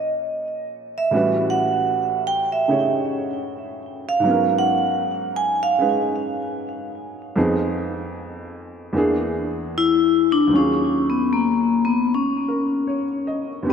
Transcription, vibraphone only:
0.00 0.10 D#5 medium
0.98 1.41 E5 medium
1.50 2.19 F#5 medium
2.27 2.48 G5 loud
2.52 2.90 E5 medium
4.09 4.52 F5 medium
4.58 5.28 F#5 medium
5.36 5.58 G#5 loud
5.63 5.86 F5 medium
9.78 10.30 E4 loud
10.32 10.56 D4 medium
10.56 11.02 C#4 medium
11.10 11.34 B3 medium
11.33 11.85 A#3 medium
11.85 12.10 B3 medium
12.14 13.38 C#4 medium

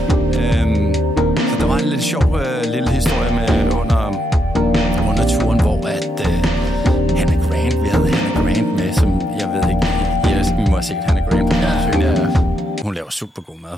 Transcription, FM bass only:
0.10 0.53 D#1 loud
0.52 1.11 D#2 medium
1.17 1.33 D#1 medium
1.59 1.76 D#1 medium
2.21 2.40 D#1 loud
2.86 3.43 D#1 medium
3.48 3.84 D#1 loud
4.32 4.52 D#1 medium
4.55 4.97 D#1 medium
4.97 5.18 D#1 medium
5.17 5.36 A#1 medium
5.40 5.56 A#1 medium
5.59 5.78 D#1 loud
6.24 6.81 D#1 medium
6.86 7.30 D#1 loud
7.28 7.87 D#2 medium
7.94 8.10 D#1 loud
8.36 8.52 D#1 medium
8.97 9.16 D#1 loud
9.62 10.19 D#1 medium
10.24 10.60 D#1 loud
11.08 11.28 D#1 medium
11.31 11.88 D#1 medium
11.92 12.12 D#2 medium
12.35 12.54 D#1 loud

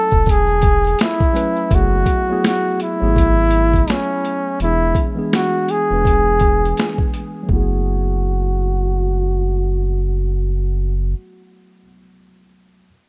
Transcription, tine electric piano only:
0.00 1.33 F#3 medium
0.00 1.34 A3 medium
0.00 1.35 C#4 medium
0.00 1.35 E4 medium
1.33 1.60 F#3 medium
1.33 1.60 A3 medium
1.33 1.61 C#4 medium
1.33 1.61 E4 medium
1.33 1.62 B4 medium
1.72 2.07 F#3 medium
1.72 2.07 A3 medium
1.72 2.08 B3 medium
1.72 2.08 E4 medium
1.72 2.09 G#4 medium
2.29 2.74 F#3 medium
2.29 2.75 A3 medium
2.29 2.75 B3 medium
2.29 2.76 E4 medium
2.29 2.76 G#4 medium
3.01 3.94 F#3 medium
3.01 3.94 A3 medium
3.01 3.95 B3 medium
3.01 3.95 E4 medium
3.01 3.96 G#4 medium
4.61 4.96 E3 medium
4.61 4.97 G#3 medium
4.61 4.97 B3 medium
4.61 4.98 D4 medium
4.61 4.98 G#4 medium
5.15 5.62 E3 medium
5.15 5.62 G#3 medium
5.15 5.63 B3 medium
5.15 5.63 D4 medium
5.15 5.64 G#4 medium
5.90 6.84 E3 medium
5.90 6.84 G#3 medium
5.90 6.84 B3 medium
5.90 6.85 D4 medium
5.90 6.85 B4 medium
7.43 11.81 F#3 medium
7.43 11.83 A3 medium
7.50 11.84 B3 medium
7.50 11.86 E4 medium
7.56 11.88 G#4 medium

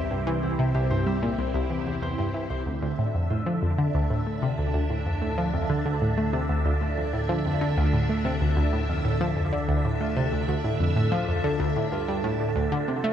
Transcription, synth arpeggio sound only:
0.11 0.22 G2 medium
0.27 0.38 E3 loud
0.43 0.54 E2 medium
0.59 0.70 C3 loud
0.75 0.86 C2 loud
0.91 1.02 G2 medium
1.07 1.22 G3 medium
1.23 1.30 A#2 medium
1.38 1.53 C2 medium
1.54 1.61 C2 loud
1.70 1.77 E2 medium
1.86 1.93 E2 medium
2.02 2.14 E2 medium
2.18 2.30 G2 medium
2.34 2.41 E3 medium
2.50 2.62 C2 medium
2.66 2.81 D2 medium
2.82 2.89 D2 loud
2.99 3.05 A2 medium
3.15 3.26 F2 medium
3.31 3.42 A2 medium
3.46 3.58 F3 loud
3.62 3.74 F2 medium
3.78 3.90 D3 loud
3.94 4.06 D2 loud
4.10 4.22 A2 medium
4.26 4.41 A3 medium
4.42 4.49 C3 loud
4.58 4.73 D2 medium
4.74 4.81 D2 loud
4.90 4.97 A2 medium
5.06 5.17 F2 medium
5.22 5.33 A2 medium
5.38 5.49 F3 loud
5.54 5.65 F2 medium
5.69 5.81 D3 loud
5.86 5.97 D2 loud
6.02 6.13 A2 medium
6.18 6.33 A3 medium
6.33 6.40 C3 loud
6.49 6.64 D2 medium
6.65 6.72 D2 loud
6.81 6.88 A2 medium
6.97 7.09 F2 medium
7.13 7.25 A2 medium
7.29 7.41 F3 medium
7.45 7.57 F2 medium
7.61 7.73 D3 loud
7.77 7.89 D2 loud
7.93 8.05 A2 medium
8.09 8.24 A3 medium
8.25 8.32 C3 loud
8.41 8.56 D2 medium
8.57 8.64 D2 loud
8.73 8.80 A2 medium
8.89 9.00 F2 medium
9.05 9.16 A2 medium
9.21 9.32 F3 loud
9.37 9.48 F2 medium
9.53 9.64 D3 medium
9.69 9.80 D2 loud
9.85 9.96 A2 medium
10.01 10.16 A3 medium
10.17 10.23 C3 loud
10.33 10.47 D2 medium
10.48 10.55 D2 loud
10.64 10.71 A2 medium
10.80 10.92 F2 medium
10.96 11.08 A2 medium
11.12 11.23 F3 loud
11.28 11.40 F2 medium
11.44 11.56 D3 loud
11.60 11.71 D2 loud
11.76 11.88 A2 medium
11.92 12.04 G2 medium
12.08 12.20 G2 loud
12.24 12.35 A2 loud
12.40 12.55 A2 medium
12.56 12.67 D2 loud
12.72 12.83 D3 loud
12.88 12.99 C3 medium
13.04 13.12 A3 loud

